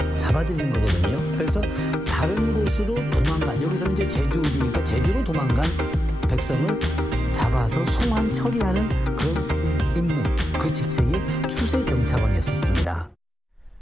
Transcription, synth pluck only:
0.00 0.59 C4 loud
0.00 0.59 D#4 medium
0.00 0.59 G4 medium
0.00 0.59 A#4 loud
0.74 0.95 C4 medium
0.74 0.95 D#4 medium
0.74 0.95 G4 medium
0.74 0.95 C5 medium
1.04 1.35 C4 medium
1.04 1.35 D#4 medium
1.04 1.35 G4 medium
1.04 1.35 A#4 loud
1.48 1.79 C4 medium
1.48 1.79 D#4 medium
1.48 1.79 G4 medium
1.48 1.79 A#4 medium
1.93 2.13 C4 medium
1.93 2.13 D#4 medium
1.93 2.14 G4 medium
1.93 2.14 A#4 loud
2.23 2.37 C4 medium
2.23 2.37 D#4 medium
2.23 2.36 G4 medium
2.23 2.36 A#4 medium
2.37 2.96 D4 medium
2.37 2.96 F4 medium
2.37 2.96 G4 medium
2.37 2.97 A#4 loud
3.12 3.32 D4 medium
3.12 3.32 F4 medium
3.12 3.32 G4 medium
3.12 3.32 A#4 medium
3.42 3.73 D4 medium
3.42 3.73 F4 medium
3.42 3.73 G4 medium
3.42 3.73 A#4 loud
3.85 4.16 D4 medium
3.85 4.17 F4 medium
3.85 4.17 G4 medium
3.85 4.17 A#4 medium
4.31 4.51 D4 medium
4.31 4.51 F4 medium
4.31 4.51 G4 medium
4.31 4.51 A#4 loud
4.60 4.74 D4 medium
4.60 4.75 F4 medium
4.60 4.74 G4 medium
4.60 4.74 A#4 medium
4.74 5.34 C4 medium
4.74 5.34 D#4 medium
4.74 5.34 G4 medium
4.74 5.34 A#4 loud
5.50 5.70 C4 medium
5.50 5.70 D#4 medium
5.50 5.70 G4 medium
5.50 5.70 A#4 medium
5.79 6.10 C4 medium
5.79 6.10 D#4 medium
5.79 6.10 G4 medium
5.79 6.10 A#4 loud
6.23 6.54 C4 medium
6.23 6.54 D#4 medium
6.23 6.54 G4 medium
6.23 6.54 A#4 medium
6.68 6.89 C4 medium
6.68 6.89 D#4 medium
6.68 6.89 G4 medium
6.68 6.89 A#4 loud
6.98 7.29 C4 medium
6.98 7.29 D#4 medium
6.98 7.29 G4 medium
6.98 7.29 A#4 loud
7.42 7.73 C4 medium
7.42 7.73 D#4 medium
7.42 7.73 G4 medium
7.42 7.73 A#4 loud
7.87 8.07 C4 medium
7.87 8.07 D#4 medium
7.87 8.08 G4 medium
7.87 8.08 A#4 loud
8.17 8.48 C4 medium
8.17 8.48 D#4 medium
8.17 8.48 G4 medium
8.17 8.48 A#4 loud
8.61 8.92 C4 medium
8.61 8.92 D#4 medium
8.61 8.92 G4 medium
8.61 8.92 A#4 loud
9.06 9.26 C4 medium
9.06 9.26 D#4 medium
9.06 9.26 G4 medium
9.06 9.26 A#4 loud
9.36 9.48 C4 medium
9.36 9.49 D#4 medium
9.36 9.49 G4 medium
9.36 9.49 A#4 loud
9.50 10.09 C4 medium
9.50 10.09 D#4 medium
9.50 10.09 G4 medium
9.50 10.09 A#4 loud
10.25 10.45 C4 medium
10.25 10.45 D#4 medium
10.25 10.45 G4 medium
10.25 10.45 A#4 loud
10.54 10.85 C4 medium
10.54 10.86 D#4 medium
10.54 10.86 G4 medium
10.54 10.86 C5 loud
10.98 11.29 C4 medium
10.98 11.29 D#4 medium
10.98 11.29 G4 medium
10.98 11.29 A#4 loud
11.44 11.64 C4 medium
11.44 11.64 D#4 medium
11.44 11.64 G4 medium
11.44 11.64 C5 loud
11.73 11.87 C4 medium
11.73 11.87 D#4 medium
11.73 11.86 G4 medium
11.73 11.87 A#4 loud
11.87 12.47 D4 medium
11.87 12.47 F4 medium
11.87 12.47 G4 medium
11.87 12.47 A#4 loud
12.62 12.83 D4 medium
12.62 12.83 F4 medium
12.62 12.83 G4 medium
12.62 12.83 C5 loud

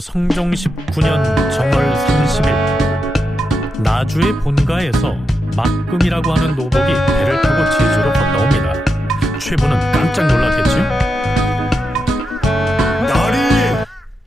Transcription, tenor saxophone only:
1.03 1.64 A3 medium
1.62 1.77 C#4 medium
1.76 2.33 B3 loud
2.34 3.00 A3 medium
6.74 7.33 C#4 loud
7.31 7.46 E4 medium
7.45 8.05 D#4 loud
8.03 8.74 C#4 medium
9.61 10.20 B3 medium
10.18 10.68 D#4 loud
10.67 10.91 C#4 loud
10.90 12.09 B3 medium
12.45 13.04 A3 medium
13.03 13.17 C#4 loud
13.15 13.75 B3 loud
13.74 13.85 A3 medium

